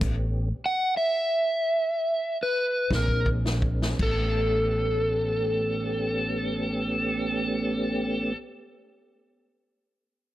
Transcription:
0.00 upright bass A1, tonewheel organ A3 B3 C#4 G4, kick, closed hi-hat, crash
0.66 electric slide guitar F#5
0.97 electric slide guitar E5
2.43 electric slide guitar B4
2.90 upright bass A#1, tonewheel organ A#3 C4 D4 G#4, kick, snare
2.95 electric slide guitar A#4
3.08 kick
3.26 kick
3.46 snare
3.62 kick
3.82 snare
3.99 upright bass A1, tonewheel organ A3 B3 C#4 G4, kick, crash
4.03 electric slide guitar A4

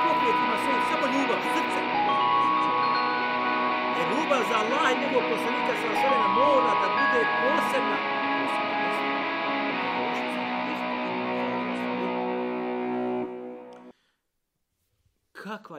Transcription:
Already playing: distorted electric guitar B2 D#3 F#3 B3 D#4 B4, glockenspiel B5
0.21 distorted electric guitar B2 D#3 F#3 B3 D#4 B4
0.45 distorted electric guitar B2 D#3 F#3 B3 D#4 B4
0.69 distorted electric guitar B2 D#3 F#3 B3 D#4 B4
0.93 distorted electric guitar B2 D#3 F#3 B3 D#4 B4
1.19 distorted electric guitar B2 D#3 F#3 B3 D#4 B4
1.44 distorted electric guitar B2 D#3 F#3 B3 D#4 B4
1.68 distorted electric guitar B2 D#3 F#3 B3 D#4 B4
1.92 distorted electric guitar B2 D#3 F#3 B3 D#4 B4, glockenspiel G#5
2.09 glockenspiel C#6
2.18 distorted electric guitar B2 D#3 F#3 B3 D#4 B4, glockenspiel B5
2.33 glockenspiel C#6
2.43 distorted electric guitar B2 D#3 F#3 B3 D#4 B4
2.57 glockenspiel D#6
2.69 distorted electric guitar B2 D#3 F#3 B3 D#4 B4
2.83 glockenspiel F#6
2.94 distorted electric guitar B2 D#3 F#3 B3 D#4 B4, glockenspiel F#6
3.19 distorted electric guitar B2 D#3 F#3 B3 D#4 B4
3.43 distorted electric guitar B2 D#3 F#3 B3 D#4 B4
3.69 distorted electric guitar B2 D#3 F#3 B3 D#4 B4
3.94 distorted electric guitar B2 D#3 F#3 B3 D#4 B4
4.19 distorted electric guitar B2 D#3 F#3 B3 D#4 B4
4.43 distorted electric guitar B2 D#3 F#3 B3 D#4 B4
4.68 distorted electric guitar B2 D#3 F#3 B3 D#4 B4
4.94 distorted electric guitar B2 D#3 F#3 B3 D#4 B4
5.20 distorted electric guitar B2 D#3 F#3 B3 D#4 B4
5.45 distorted electric guitar B2 D#3 F#3 B3 D#4 B4
5.70 distorted electric guitar G#2 D#3 G#3 B3 D#4 G#4
5.96 distorted electric guitar G#2 D#3 G#3 B3 D#4 G#4, glockenspiel G#5
6.09 glockenspiel C#6
6.20 distorted electric guitar G#2 D#3 G#3 B3 D#4 G#4, glockenspiel B5
6.35 glockenspiel C#6
6.47 distorted electric guitar G#2 D#3 G#3 B3 D#4 G#4
6.58 glockenspiel D#6
6.71 distorted electric guitar G#2 D#3 G#3 B3 D#4 G#4
6.84 glockenspiel F#6
6.96 distorted electric guitar G#2 D#3 G#3 B3 D#4 G#4, glockenspiel G#6
7.21 distorted electric guitar G#2 D#3 G#3 B3 D#4 G#4
7.46 distorted electric guitar G#2 D#3 G#3 B3 D#4 G#4
7.72 distorted electric guitar C#3 G#3 C#4 E4 G#4
7.96 distorted electric guitar C#3 G#3 C#4 E4 G#4
8.22 distorted electric guitar C#3 G#3 C#4 E4 G#4
8.47 distorted electric guitar C#3 G#3 C#4 E4 G#4
8.72 distorted electric guitar C#3 G#3 C#4 E4 G#4
8.97 distorted electric guitar C#3 G#3 C#4 E4 G#4
9.22 distorted electric guitar C#3 G#3 C#4 E4 G#4
9.46 distorted electric guitar C#3 G#3 C#4 E4 G#4
9.70 distorted electric guitar B2 F#3 B3 D#4
9.75 distorted electric guitar F#4

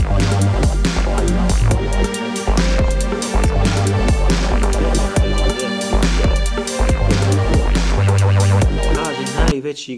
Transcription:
Already playing: supersaw synth G3 A#3 G4 F5
0.10 wobble bass G2
0.20 snare, closed hi-hat
0.32 cross-stick, closed hi-hat
0.42 closed hi-hat
0.53 wobble bass G1
0.63 kick, open hi-hat
0.85 snare, closed hi-hat
0.96 wobble bass G1
1.06 wobble bass G1
1.18 cross-stick, closed hi-hat
1.28 closed hi-hat, high tom
1.40 high tom
1.49 wobble bass G1, kick, open hi-hat
1.61 mid tom
1.71 wobble bass G1, violin section A#4, supersaw synth D5, kick, closed hi-hat
1.93 closed hi-hat
2.04 cross-stick, closed hi-hat
2.14 closed hi-hat
2.36 open hi-hat
2.47 wobble bass G1
2.57 violin section C5, snare, closed hi-hat
2.79 kick
2.91 closed hi-hat
3.01 closed hi-hat
3.12 cross-stick
3.22 violin section A4, open hi-hat
3.34 wobble bass G1
3.44 kick, closed hi-hat
3.55 wobble bass G2
3.65 snare, closed hi-hat
3.77 cross-stick, closed hi-hat
3.87 violin section A4, closed hi-hat
3.99 wobble bass G1
4.08 kick, open hi-hat
4.20 wobble bass G1
4.30 snare, closed hi-hat
4.52 wobble bass G1
4.63 cross-stick, closed hi-hat
4.73 wobble bass G1, closed hi-hat
4.95 open hi-hat
5.16 wobble bass G1, violin section D5, kick, closed hi-hat
5.38 closed hi-hat
5.50 cross-stick, closed hi-hat
5.59 closed hi-hat
5.81 open hi-hat
5.93 wobble bass G1
6.03 violin section D5, snare, closed hi-hat
6.24 kick
6.36 closed hi-hat
6.46 closed hi-hat
6.57 cross-stick
6.67 violin section C5, open hi-hat
6.79 wobble bass G1
6.89 kick, closed hi-hat
7.01 wobble bass G2
7.11 snare, closed hi-hat
7.22 cross-stick, closed hi-hat
7.32 violin section A#4, closed hi-hat
7.44 wobble bass G1
7.54 kick, open hi-hat
7.65 wobble bass G1
7.75 snare, closed hi-hat
7.97 wobble bass G2
8.09 cross-stick, closed hi-hat
8.18 closed hi-hat
8.40 open hi-hat
8.62 wobble bass G1, violin section A#4, supersaw synth G5, kick, closed hi-hat
8.83 closed hi-hat
8.95 cross-stick, closed hi-hat
9.05 closed hi-hat
9.26 open hi-hat
9.38 wobble bass G1
9.48 violin section C5, snare, closed hi-hat

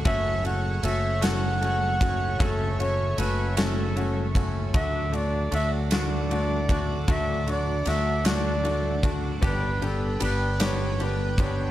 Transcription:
Already playing: analog synth pad A4 F#5
0.05 fretless electric bass F#1, clean electric guitar F#2 C#3 F#3 A3 C#4 F#4, grand piano A3 C#4 F#4, analog synth pad C#5 C#6, flugelhorn E5, kick, ride
0.44 grand piano A3 C#4 F#4, flugelhorn F#5, ride
0.83 fretless electric bass F#1, clean electric guitar F#3 A3 C#4 F#4, grand piano A3 C#4 F#4, flugelhorn E5, ride
1.21 clean electric guitar F#2 C#3 F#3 A3 C#4 F#4, grand piano A3 C#4 F#4, flugelhorn F#5, snare, ride
1.61 grand piano A3 C#4 F#4, ride
2.00 clean electric guitar F#3 A3 C#4 F#4, grand piano A3 C#4 F#4, kick, ride
2.39 fretless electric bass F#1, clean electric guitar F#2 C#3 F#3 A3 C#4 F#4, grand piano A3 C#4 F#4, flugelhorn A4, analog synth pad E5, kick, ride
2.79 grand piano A3 C#4 F#4, flugelhorn C#5, ride
3.18 fretless electric bass F#1, clean electric guitar F#3 A3 C#4 F#4, grand piano A3 C#4 F#4, flugelhorn B4, ride
3.57 clean electric guitar F#2 C#3 F#3 A3 C#4 F#4, grand piano A3 C#4 F#4, flugelhorn A4, snare, ride
3.96 grand piano A3 C#4 F#4, ride
4.34 clean electric guitar F#3 A3 C#4 F#4, grand piano A3 C#4 F#4, kick, ride
4.73 fretless electric bass D2, clean electric guitar D3 F#3 A3 D4 F#4, grand piano A3 D4 F#4, analog synth pad D4 F#5 D6, flugelhorn E5, kick, ride
5.12 grand piano A3 D4 F#4, flugelhorn D5, ride
5.51 fretless electric bass D2, clean electric guitar F#3 A3 D4 F#4, grand piano A3 D4 F#4, flugelhorn E5, ride
5.91 clean electric guitar D3 F#3 A3 D4 F#4, grand piano A3 D4 F#4, flugelhorn D5, snare, ride
6.31 grand piano A3 D4 F#4, ride
6.69 grand piano A3 D4 F#4, clean electric guitar A3 D4 F#4, kick, ride
7.08 fretless electric bass D2, clean electric guitar D3 F#3 A3 D4 F#4, grand piano A3 D4 F#4, flugelhorn E5, kick, ride
7.47 grand piano A3 D4 F#4, flugelhorn D5, ride
7.85 fretless electric bass D2, clean electric guitar F#3 A3 D4 F#4, grand piano A3 D4 F#4, flugelhorn E5, snare, ride
8.25 clean electric guitar D3 F#3 A3 D4 F#4, grand piano A3 D4 F#4, flugelhorn D5, snare, ride
8.64 grand piano A3 D4 F#4, ride
9.03 grand piano A3 D4 F#4, clean electric guitar A3 D4 F#4, kick, ride
9.41 fretless electric bass G1, clean electric guitar G2 D3 G3 B3 D4 G4, grand piano B3 D4 G4, analog synth pad B4 G5, kick, ride
9.46 flugelhorn B4
9.82 grand piano B3 D4 G4, flugelhorn A4, ride
10.20 fretless electric bass G1, clean electric guitar G3 B3 D4 G4, grand piano B3 D4 G4, flugelhorn B4, ride
10.60 clean electric guitar G2 D3 G3 B3 D4 G4, grand piano B3 D4 G4, flugelhorn C#5, snare, ride
11.00 grand piano B3 D4 G4, flugelhorn B4, ride
11.38 clean electric guitar G3 B3 D4 G4, grand piano B3 D4 G4, flugelhorn C#5, kick, ride

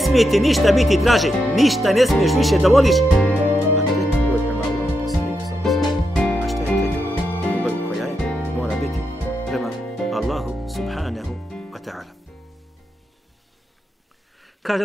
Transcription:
Already playing: nylon-string guitar A3 C4 F#4 C5, soprano saxophone C5, violin section D5 C6
0.05 upright bass D2, nylon-string guitar D3, violin section A4 F#5, kick, closed hi-hat
0.31 closed hi-hat
0.56 nylon-string guitar A3 C4 F#4 D5, soprano saxophone D5, cross-stick, closed hi-hat
0.82 kick, closed hi-hat
1.07 upright bass A1, nylon-string guitar A2 D5, soprano saxophone D5, kick, closed hi-hat
1.33 nylon-string guitar A3 C4 F#4, closed hi-hat
1.58 soprano saxophone F#5, nylon-string guitar F#5, cross-stick, closed hi-hat
1.84 closed hi-hat
2.09 upright bass D#2, nylon-string guitar D#3 A#3 D4 G4 A#4, violin section A#3 C5, soprano saxophone A#4, kick, cross-stick, closed hi-hat
2.34 soprano saxophone A4, nylon-string guitar A4, closed hi-hat
2.60 closed hi-hat
2.85 soprano saxophone C5, nylon-string guitar C5, kick, closed hi-hat
3.11 upright bass G2, nylon-string guitar D#3 A#3 D4 G4, kick, cross-stick, closed hi-hat
3.36 soprano saxophone D5, nylon-string guitar D5, closed hi-hat
3.61 soprano saxophone D#5, nylon-string guitar D#5, closed hi-hat
3.86 nylon-string guitar D4 A#4 C5, soprano saxophone A#4, cross-stick, closed hi-hat
4.12 upright bass A#1, nylon-string guitar A#3, violin section A5, kick, closed hi-hat
4.38 closed hi-hat
4.63 nylon-string guitar D4 C5, cross-stick, closed hi-hat
4.88 kick, closed hi-hat
5.14 upright bass F2, nylon-string guitar F3, kick, closed hi-hat
5.40 closed hi-hat
5.64 nylon-string guitar D4 A4 C5, high tom
5.82 snare
5.99 kick
6.16 upright bass A#1, nylon-string guitar A#2 G3 D4 F4, violin section A#3 F5 G5 D6, kick, cross-stick, closed hi-hat
6.41 closed hi-hat
6.66 nylon-string guitar G3 D4 F4, closed hi-hat
6.71 nylon-string guitar G4
6.92 nylon-string guitar A4, kick, closed hi-hat
7.17 upright bass F2, nylon-string guitar F3, kick, cross-stick, closed hi-hat
7.42 nylon-string guitar G3 D4 F4, closed hi-hat
7.68 nylon-string guitar A#4, closed hi-hat
7.94 cross-stick, closed hi-hat
8.18 upright bass D#2, nylon-string guitar D#3 A#3 C4 F#4, violin section A#4 D#5 F#5 C6, kick, closed hi-hat
8.23 nylon-string guitar A4
8.45 nylon-string guitar A#4, closed hi-hat
8.70 nylon-string guitar A#3 C4 F#4, cross-stick, closed hi-hat
8.95 upright bass A#1, kick, closed hi-hat
9.21 upright bass A#1, nylon-string guitar A#2, kick, closed hi-hat
9.25 nylon-string guitar C5
9.46 nylon-string guitar A#3 C4 F#4, closed hi-hat
9.72 cross-stick, closed hi-hat
9.77 nylon-string guitar A#4
9.97 nylon-string guitar G3 D4 F4 C5, closed hi-hat
10.22 upright bass A#1, nylon-string guitar A#2, kick, cross-stick, closed hi-hat
10.48 closed hi-hat
10.73 nylon-string guitar G3 D4 F4, closed hi-hat
10.78 nylon-string guitar D5
10.99 upright bass F2, kick, closed hi-hat
11.24 upright bass F2, nylon-string guitar F3, kick, cross-stick, closed hi-hat
11.50 nylon-string guitar G3 D4 F4, closed hi-hat
11.76 closed hi-hat
12.01 cross-stick, closed hi-hat
12.26 upright bass D#2, nylon-string guitar D#3 C4 F#4 A#4, kick, closed hi-hat
12.52 closed hi-hat
12.77 nylon-string guitar C4 F#4 A#4, cross-stick, closed hi-hat
13.03 upright bass A#1, kick, closed hi-hat
13.28 upright bass A#1, nylon-string guitar A#2, kick, closed hi-hat
13.54 nylon-string guitar C4 F#4 A#4, closed hi-hat
13.79 cross-stick, closed hi-hat
14.05 nylon-string guitar C4 F#4 A#4, closed hi-hat

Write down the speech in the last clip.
smije ti ništa biti draže, ništa ne smiješ više da voliš, a tek ovo je prema Allahom poslaniku, sallam, a šta je tek ljubavi koja je, mora biti prema Allahu subhanahu wa ta'ala. Kaže